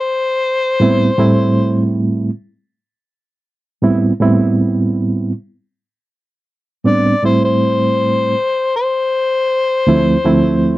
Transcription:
0.00 1.91 C5 loud
0.80 1.09 A2 medium
0.80 1.09 G3 medium
0.80 1.09 B3 medium
0.80 1.10 C4 medium
0.80 1.10 E4 medium
1.18 2.29 A2 medium
1.18 2.29 G3 medium
1.18 2.29 A3 medium
1.18 2.29 C4 medium
1.18 2.30 E4 medium
3.82 4.11 A2 medium
3.82 4.11 G3 medium
3.82 4.12 B3 medium
3.82 4.12 C4 medium
3.82 4.12 E4 medium
4.20 5.31 A2 medium
4.20 5.31 G3 medium
4.20 5.31 B3 medium
4.20 5.32 C4 medium
4.20 5.32 E4 loud
6.84 7.13 A2 medium
6.84 7.14 G3 medium
6.84 7.14 B3 medium
6.84 7.14 C4 medium
6.84 7.14 D4 medium
6.84 7.23 D5 medium
7.23 8.33 A2 medium
7.23 8.34 G3 medium
7.23 8.34 A3 medium
7.23 8.34 C4 medium
7.23 8.34 E4 medium
7.23 7.43 C5 medium
7.45 8.71 C5 medium
8.76 10.78 C5 loud
9.87 10.16 D2 medium
9.87 10.16 F3 medium
9.87 10.16 A3 medium
9.87 10.16 C4 medium
9.87 10.16 E4 medium
10.24 10.78 D2 medium
10.24 10.78 F3 medium
10.24 10.78 A3 medium
10.24 10.78 C4 medium
10.24 10.78 E4 medium

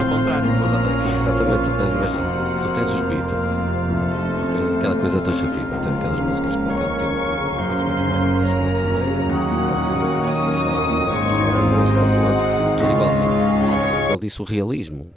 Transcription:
0.00 0.42 A1 medium
0.00 0.40 A2 medium
0.00 0.42 A2 medium
0.00 0.45 F3 soft
0.00 2.15 F3 soft
0.00 2.16 F3 medium
0.00 0.25 A3 soft
0.00 0.03 C4 soft
0.00 0.41 C4 soft
0.00 0.36 C4 soft
0.00 0.47 F4 soft
0.00 2.89 F4 soft
0.00 0.14 C5 soft
0.00 0.45 C5 medium
0.00 0.47 C5 soft
0.00 0.44 C6 medium
0.00 3.90 F6 soft
0.25 0.45 A3 soft
0.43 2.15 A#1 medium
0.43 2.11 A#2 soft
0.43 2.15 A#2 soft
0.43 3.89 A#3 medium
0.43 2.11 C#4 soft
0.43 2.14 C#4 soft
0.43 1.07 A#4 medium
0.43 2.11 C#5 soft
0.43 1.06 A#5 medium
0.64 0.98 F3 soft
0.86 1.20 C#4 soft
1.06 1.29 F#4 soft
1.06 1.41 A#4 soft
1.06 1.28 F#5 medium
1.27 1.93 F4 soft
1.27 1.63 C#5 soft
1.27 1.93 F5 medium
1.50 1.85 A#4 soft
1.73 2.07 C#4 soft
1.91 2.15 F3 soft
1.91 2.13 D#4 soft
1.91 2.14 D#5 soft
2.13 5.51 F1 soft
2.13 3.89 F2 soft
2.13 5.51 F2 soft
2.13 3.92 A#3 soft
2.13 4.78 A#3 soft
2.13 5.38 C4 soft
2.13 2.92 C4 soft
2.13 3.02 F#4 soft
2.13 5.35 C5 soft
2.13 3.00 F#5 medium
2.35 2.71 C3 soft
2.58 2.94 C4 soft
2.78 3.15 A#4 soft
3.00 3.89 C4 soft
3.00 4.17 F4 soft
3.00 3.38 C5 soft
3.00 4.15 F5 soft
3.24 3.61 A#4 soft
3.46 3.83 C4 soft
3.68 3.92 C3 soft
3.90 5.67 F2 soft
3.90 5.23 F2 medium
3.90 7.53 F3 soft
3.90 5.35 A3 soft
3.90 5.51 A3 soft
3.90 8.99 F6 soft
3.94 4.83 A4 soft
4.14 4.50 C3 soft
4.14 4.40 D#4 soft
4.14 4.37 D#5 soft
4.36 4.72 C4 soft
4.36 4.61 C#4 soft
4.36 4.59 C#5 soft
4.58 4.84 C4 soft
4.58 4.95 A4 soft
4.58 4.81 C5 soft
4.80 5.38 A3 soft
4.80 5.06 A#3 soft
4.80 5.72 F4 soft
4.80 5.03 A#4 soft
4.80 5.17 C5 soft
5.02 5.27 C4 soft
5.02 5.40 A4 soft
5.02 5.26 C5 soft
5.24 5.63 C4 soft
5.24 5.52 C#4 soft
5.24 5.48 C#5 soft
5.46 5.70 D#5 soft
5.50 5.72 C3 soft
5.50 5.71 D#4 soft
5.69 7.53 C#2 soft
5.69 11.93 A#3 soft
5.69 12.00 A#3 soft
5.69 11.09 A#3 soft
5.69 11.93 C#4 soft
5.69 11.09 C#4 soft
5.69 6.36 F4 soft
5.69 9.28 A#4 soft
5.69 6.65 F5 medium
5.96 6.36 C#3 soft
6.21 6.60 C#4 soft
6.45 6.83 A#4 soft
6.67 7.59 C#5 medium
6.67 7.06 C#5 soft
6.67 7.56 C#6 medium
6.94 7.28 A#4 soft
7.15 7.49 C#4 soft
7.37 7.58 C#3 soft
7.56 9.31 F#1 soft
7.56 9.32 F#2 soft
7.56 9.28 F#2 soft
7.56 11.14 F#3 soft
7.56 8.46 C5 medium
7.56 8.43 C6 medium
7.78 8.13 C#3 soft
7.99 8.35 C#4 soft
8.21 8.57 A#4 soft
8.42 9.32 A#4 medium
8.42 8.78 C#5 soft
8.42 9.29 A#5 medium
8.64 9.00 A#4 soft
8.86 9.22 C#4 soft
9.07 9.30 C#3 soft
9.29 11.08 D#2 medium
9.29 11.09 D#2 medium
9.29 12.77 D#4 soft
9.29 11.16 C#5 soft
9.29 10.26 F#5 medium
9.29 12.77 D#6 soft
9.33 10.29 F#4 soft
9.51 9.92 A#2 soft
9.76 10.16 C#4 soft
10.01 10.39 A#4 soft
10.24 10.61 C#5 soft
10.24 11.15 D#5 medium
10.24 11.13 D#6 medium
10.46 10.82 A#4 soft
10.69 11.04 C#4 soft
10.91 11.12 A#2 soft
11.10 12.81 G#1 medium
11.10 12.76 G#2 medium
11.10 12.82 G#2 medium
11.10 14.15 G#3 medium
11.10 12.81 C4 soft
11.10 12.54 C5 soft
11.10 11.57 C#5 medium
11.10 11.55 C#6 medium
11.32 11.67 D#3 soft
11.54 11.89 C4 soft
11.54 11.78 F4 medium
11.54 11.76 F5 medium
11.75 11.99 D#4 medium
11.75 12.09 G#4 medium
11.75 11.97 D#5 medium
11.95 14.15 G#3 medium
11.95 12.64 C4 soft
11.95 12.64 F#4 medium
11.95 12.29 C5 medium
11.95 12.81 F#5 medium
12.17 12.51 G#4 medium
12.38 12.73 C4 medium
12.59 12.81 D#3 medium
12.80 14.15 C#2 medium
12.80 14.15 C#4 soft
12.80 14.15 C#4 medium
12.80 14.15 F4 medium
12.80 13.42 F4 medium
12.80 14.15 C#5 medium
12.80 13.70 F5 medium
12.80 14.15 C#6 medium
13.02 13.40 G#2 medium
13.25 13.62 C#4 soft
13.48 13.84 G#4 medium
13.71 14.15 C#5 medium
13.71 14.06 C#5 medium
13.71 14.15 C#6 medium
13.93 14.15 G#4 soft

